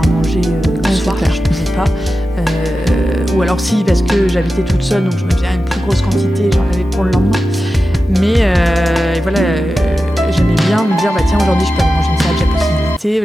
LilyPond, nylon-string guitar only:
\new Staff \with { instrumentName = "Nylon-string guitar" } { \time 4/4 \key d \minor \tempo 4 = 74 <a, g b d'>8 b8 g8 d'8 g8 b8 d'8 c8 | c8 bes8 f8 d'8 f8 bes8 c'16 d'16 f8 | c8 bes4 d'8 f8 bes8 d'8 f8 | <d g'>8 e'8 c'8 d'16 e'16 c'8 g'8 c'8 e'8 | }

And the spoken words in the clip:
à manger euh, le Ouais, soir, je le faisais pas. Euh, ou alors si, parce que j'habitais toute seule, donc je me une plus grosse quantité, j'en avais pour le lendemain. Mais euh, voilà, euh, j'aimais bien me dire, bah tiens, aujourd'hui je peux aller manger une salade, j'ai la possibilité.